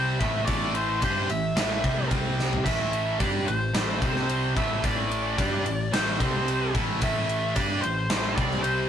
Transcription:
0.00 0.17 C2 loud
0.00 0.19 C3 medium
0.00 0.20 G3 medium
0.00 0.20 C4 loud
0.00 0.19 C5 medium
0.19 0.46 A1 loud
0.19 0.45 A2 loud
0.19 0.46 E3 loud
0.19 0.46 A3 loud
0.19 0.45 E5 medium
0.19 kick loud
0.19 ride medium
0.45 0.99 A1 medium
0.45 1.01 A2 loud
0.45 1.00 E3 medium
0.45 1.01 A3 loud
0.45 0.75 D5 medium
0.45 kick loud
0.45 ride loud
0.75 1.03 C5 medium
0.75 ride medium
1.01 1.28 G2 medium
1.01 1.28 G3 medium
1.01 1.28 D4 medium
1.01 1.29 G4 medium
1.01 1.29 C5 medium
1.01 kick loud
1.01 ride medium
1.28 1.55 A1 medium
1.28 1.51 A2 medium
1.28 1.51 E3 medium
1.28 2.08 E5 medium
1.28 ride medium
1.55 1.82 A1 medium
1.55 1.82 A2 medium
1.55 1.83 E3 loud
1.55 1.83 A3 loud
1.55 snare loud
1.55 ride loud
1.83 2.10 C2 medium
1.83 2.08 C3 medium
1.83 2.09 G3 medium
1.83 2.10 C4 loud
1.83 kick loud
1.83 ride medium
2.10 2.62 C2 medium
2.10 2.64 C3 medium
2.10 2.64 G3 medium
2.10 2.65 C4 loud
2.10 kick loud
2.10 ride medium
2.39 snare medium
2.53 floor tom medium
2.65 3.17 A1 medium
2.65 3.19 A2 medium
2.65 3.19 E3 loud
2.65 3.19 A3 loud
2.65 3.21 E5 loud
2.65 kick loud
2.65 ride medium
2.65 splash medium
2.93 ride medium
3.20 3.46 G2 loud
3.20 3.47 G3 medium
3.20 3.47 D4 medium
3.20 3.47 G4 medium
3.20 3.45 D5 loud
3.20 kick loud
3.20 ride medium
3.48 3.73 A1 medium
3.48 3.70 A2 medium
3.48 3.70 E3 medium
3.48 4.53 C5 medium
3.48 ride medium
3.74 4.00 A1 loud
3.74 4.01 A2 medium
3.74 4.01 E3 loud
3.74 4.02 A3 medium
3.74 snare loud
3.74 ride loud
4.02 4.53 C2 medium
4.02 4.55 C3 medium
4.02 4.56 G3 medium
4.02 4.56 C4 loud
4.02 kick loud
4.02 ride medium
4.16 snare soft
4.29 ride medium
4.56 4.82 A1 medium
4.56 4.81 A2 medium
4.56 4.82 E3 medium
4.56 4.83 A3 loud
4.56 4.85 E5 medium
4.56 kick loud
4.56 ride medium
4.83 5.35 A1 medium
4.83 5.37 A2 medium
4.83 5.37 E3 loud
4.83 5.37 A3 medium
4.83 5.93 D5 medium
4.83 kick loud
4.83 ride medium
5.11 ride medium
5.37 5.64 G2 medium
5.37 5.64 G3 medium
5.37 5.64 D4 medium
5.37 5.65 G4 medium
5.37 kick loud
5.37 ride medium
5.65 5.91 A1 medium
5.65 5.87 A2 medium
5.65 5.87 E3 medium
5.65 ride medium
5.92 6.18 A1 loud
5.92 6.18 A2 medium
5.92 6.19 E3 loud
5.92 6.19 A3 loud
5.92 6.71 C5 medium
5.92 snare loud
5.92 ride loud
6.18 6.71 C2 medium
6.18 6.73 C3 medium
6.18 6.73 G3 loud
6.18 6.73 C4 loud
6.18 kick loud
6.18 ride medium
6.48 ride medium
6.73 7.00 A1 medium
6.73 6.99 A2 loud
6.73 6.99 E3 medium
6.73 7.00 A3 loud
6.73 kick loud
6.73 ride medium
7.00 7.53 A1 medium
7.00 7.54 A2 medium
7.00 7.55 E3 loud
7.00 7.55 A3 loud
7.00 7.53 E5 medium
7.00 kick loud
7.00 ride medium
7.29 ride medium
7.55 7.81 G2 loud
7.55 7.82 G3 medium
7.55 7.83 D4 loud
7.55 7.83 G4 medium
7.55 7.81 D5 loud
7.55 kick loud
7.55 ride loud
7.82 8.09 A1 medium
7.82 8.05 A2 medium
7.82 8.05 E3 medium
7.82 8.33 C5 medium
7.82 ride medium
8.10 8.36 A1 medium
8.10 8.37 A2 medium
8.10 8.37 E3 loud
8.10 8.37 A3 medium
8.10 snare loud
8.10 ride medium
8.36 8.88 C2 loud
8.36 8.88 C3 loud
8.36 8.88 G3 loud
8.36 8.88 C4 loud
8.36 8.63 D5 medium
8.36 kick loud
8.36 ride medium
8.51 snare soft
8.63 8.88 C5 medium
8.63 ride medium

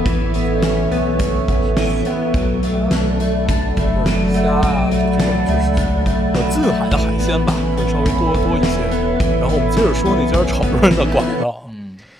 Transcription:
0.00 0.34 B3 medium
0.00 0.62 C#4 medium
0.00 6.87 A4 medium
0.00 2.31 C#5 medium
0.00 2.30 E5 medium
0.06 0.87 A1 medium
0.06 1.76 E3 medium
0.06 2.32 C#6 medium
0.06 kick medium
0.06 closed hi-hat medium
0.34 0.91 B3 soft
0.34 closed hi-hat soft
0.62 1.19 C#4 medium
0.62 snare loud
0.62 closed hi-hat medium
0.91 1.45 B1 medium
0.91 1.48 B3 soft
0.91 closed hi-hat soft
1.19 2.40 C#4 medium
1.19 kick medium
1.19 closed hi-hat medium
1.48 2.03 A1 loud
1.48 2.06 B3 soft
1.48 kick medium
1.48 closed hi-hat soft
1.77 2.35 E3 medium
1.77 snare loud
1.77 closed hi-hat medium
2.05 2.64 B3 medium
2.05 closed hi-hat soft
2.34 2.88 B1 medium
2.34 4.06 F#3 medium
2.34 6.88 D5 medium
2.34 6.88 F#5 medium
2.34 11.44 B5 medium
2.34 kick medium
2.34 closed hi-hat medium
2.63 3.20 A3 soft
2.63 closed hi-hat soft
2.91 3.73 B1 loud
2.91 3.49 D4 medium
2.91 snare loud
2.91 closed hi-hat medium
3.20 3.79 A3 soft
3.20 closed hi-hat soft
3.48 5.19 D4 medium
3.48 kick medium
3.48 closed hi-hat medium
3.77 4.59 F#1 medium
3.77 4.35 A3 soft
3.77 kick medium
3.77 closed hi-hat soft
4.06 4.63 F#3 medium
4.06 snare loud
4.06 closed hi-hat soft
4.34 4.92 A3 medium
4.34 closed hi-hat soft
4.63 5.45 B1 loud
4.63 6.33 F#3 medium
4.63 kick medium
4.63 closed hi-hat medium
4.91 5.48 A3 soft
4.91 closed hi-hat soft
5.19 5.77 D4 medium
5.19 snare loud
5.19 closed hi-hat medium
5.48 6.03 C#2 medium
5.48 6.06 A3 soft
5.48 closed hi-hat soft
5.77 6.98 D4 medium
5.77 kick medium
5.77 closed hi-hat medium
6.06 6.60 B1 medium
6.06 6.63 A3 soft
6.06 kick medium
6.06 closed hi-hat soft
6.35 6.91 F#3 soft
6.35 snare loud
6.35 closed hi-hat soft
6.63 7.19 A3 medium
6.63 closed hi-hat soft
6.91 7.46 A1 loud
6.91 8.62 E3 medium
6.91 11.44 A4 medium
6.91 11.44 C#5 medium
6.91 11.44 E5 medium
6.91 kick loud
6.91 closed hi-hat medium
7.19 7.77 B3 soft
7.19 closed hi-hat soft
7.48 8.30 A1 medium
7.48 8.06 C#4 medium
7.48 snare loud
7.48 closed hi-hat medium
7.77 8.34 B3 medium
7.77 closed hi-hat soft
8.06 9.77 C#4 medium
8.06 kick medium
8.06 closed hi-hat medium
8.34 9.16 E1 medium
8.34 8.91 B3 medium
8.34 kick medium
8.34 closed hi-hat soft
8.62 9.19 E3 soft
8.62 snare loud
8.62 closed hi-hat soft
8.91 9.48 B3 medium
8.91 closed hi-hat medium
9.20 10.02 A1 medium
9.20 10.91 E3 medium
9.20 kick loud
9.20 closed hi-hat medium
9.48 10.05 B3 soft
9.48 closed hi-hat soft
9.77 10.34 C#4 medium
9.77 snare loud
9.77 closed hi-hat medium
10.05 10.64 B1 medium
10.05 10.63 B3 medium
10.05 closed hi-hat soft
10.34 11.44 C#4 medium
10.34 kick medium
10.34 closed hi-hat medium
10.62 11.17 A1 medium
10.62 11.19 B3 soft
10.62 kick medium
10.62 closed hi-hat soft
10.91 11.44 E3 medium
10.91 snare loud
10.91 closed hi-hat soft
11.19 11.44 B3 medium
11.19 closed hi-hat medium

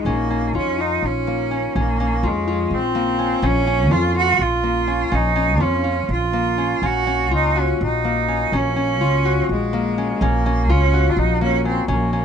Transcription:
0.00 2.26 D#4 medium
0.00 0.61 F#4 medium
0.00 0.61 G#4 medium
0.05 0.55 A#1 medium
0.05 0.55 A#3 medium
0.05 0.30 C#4 medium
0.31 1.51 C#4 medium
0.53 0.96 F2 medium
0.53 0.82 C#4 medium
0.53 0.78 F4 medium
0.79 1.07 D#4 medium
0.79 2.23 F4 medium
1.02 1.66 A#1 medium
1.02 1.77 C#4 medium
1.27 2.94 A#3 medium
1.51 1.75 C#4 medium
1.75 2.25 A#1 medium
1.75 2.28 A#3 medium
1.75 2.00 C#4 medium
2.00 3.18 C#4 medium
2.23 2.65 F2 medium
2.23 2.76 G#3 medium
2.23 2.47 F4 medium
2.48 3.91 F4 medium
2.71 3.33 A#1 medium
2.71 3.46 C4 medium
2.95 4.63 A#3 medium
3.19 3.43 C#4 medium
3.42 3.90 A#1 medium
3.42 3.67 C#4 medium
3.42 3.94 C#4 loud
3.67 4.87 C#4 medium
3.90 4.32 F2 medium
3.90 4.14 F4 medium
3.90 4.16 F4 medium
4.14 5.60 F4 medium
4.14 4.43 F#4 medium
4.39 5.03 A#1 medium
4.39 5.16 F4 medium
4.63 6.33 A#3 medium
4.88 5.11 C#4 medium
5.12 5.60 A#1 medium
5.12 5.35 C#4 medium
5.12 5.64 D#4 medium
5.36 6.57 C#4 medium
5.60 6.03 F2 medium
5.60 6.10 C#4 medium
5.60 5.83 F4 medium
5.84 7.31 F4 medium
6.09 6.73 A#1 medium
6.09 6.87 F4 medium
6.33 8.04 A#3 medium
6.58 6.82 C#4 medium
6.82 7.31 A#1 medium
6.82 7.06 C#4 medium
6.86 7.33 F#4 medium
7.07 8.28 C#4 medium
7.31 7.74 C#2 medium
7.31 7.62 F4 medium
7.35 7.62 D#4 medium
7.56 9.07 F#4 medium
7.60 7.82 C#4 medium
7.81 8.44 A#1 medium
7.81 8.57 D#4 medium
8.04 9.73 A#3 medium
8.28 8.53 C#4 medium
8.52 9.00 A#1 medium
8.52 8.76 C#4 medium
8.52 9.50 C#4 medium
8.76 9.97 C#4 medium
9.00 9.43 C#2 medium
9.00 9.31 F4 medium
9.25 10.75 F#4 medium
9.49 10.12 A#1 medium
9.49 10.24 G#3 medium
9.73 11.41 A#3 medium
9.98 10.21 C#4 medium
10.21 10.69 A#1 loud
10.21 10.72 A#3 medium
10.21 10.45 C#4 medium
10.46 11.65 C#4 medium
10.69 11.11 C#2 medium
10.69 11.13 C#4 medium
10.69 10.99 F4 medium
10.93 12.25 F#4 medium
11.11 11.20 F4 medium
11.17 11.79 A#1 medium
11.17 11.41 D#4 medium
11.41 12.25 A#3 medium
11.41 11.64 C#4 medium
11.65 11.88 C4 medium
11.65 11.88 C#4 medium
11.88 12.25 A#1 medium
11.88 12.25 A#3 medium
11.88 12.12 C#4 medium
12.13 12.25 C#4 medium

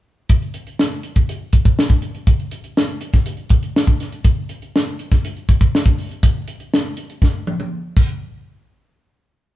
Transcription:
0.29 kick medium
0.29 closed hi-hat medium
0.42 closed hi-hat soft
0.54 closed hi-hat medium
0.67 closed hi-hat soft
0.79 snare loud
1.03 closed hi-hat medium
1.16 kick medium
1.16 closed hi-hat soft
1.29 closed hi-hat medium
1.53 kick medium
1.53 closed hi-hat medium
1.65 kick medium
1.65 closed hi-hat soft
1.79 snare loud
1.90 kick medium
2.02 closed hi-hat medium
2.15 closed hi-hat soft
2.27 kick medium
2.27 closed hi-hat medium
2.40 closed hi-hat soft
2.51 closed hi-hat medium
2.64 closed hi-hat soft
2.77 snare loud
2.89 closed hi-hat soft
3.01 closed hi-hat medium
3.13 kick medium
3.13 snare soft
3.13 closed hi-hat soft
3.26 closed hi-hat medium
3.37 closed hi-hat soft
3.49 kick medium
3.49 closed hi-hat medium
3.63 closed hi-hat medium
3.76 snare loud
3.87 kick medium
4.00 snare soft
4.00 closed hi-hat medium
4.12 closed hi-hat soft
4.24 kick medium
4.24 closed hi-hat medium
4.49 closed hi-hat medium
4.62 closed hi-hat soft
4.76 snare loud
4.99 closed hi-hat medium
5.12 kick medium
5.12 snare soft
5.12 closed hi-hat soft
5.25 closed hi-hat medium
5.37 closed hi-hat soft
5.49 kick medium
5.49 closed hi-hat medium
5.61 kick medium
5.61 closed hi-hat medium
5.75 snare loud
5.86 kick medium
5.86 closed hi-hat soft
5.99 open hi-hat medium
6.11 closed hi-hat soft
6.23 kick medium
6.23 closed hi-hat medium
6.48 closed hi-hat medium
6.60 closed hi-hat soft
6.74 snare loud
6.97 closed hi-hat medium
7.10 closed hi-hat soft
7.22 kick medium
7.22 snare medium
7.47 high tom medium
7.60 high tom medium
7.97 kick loud
7.97 crash medium

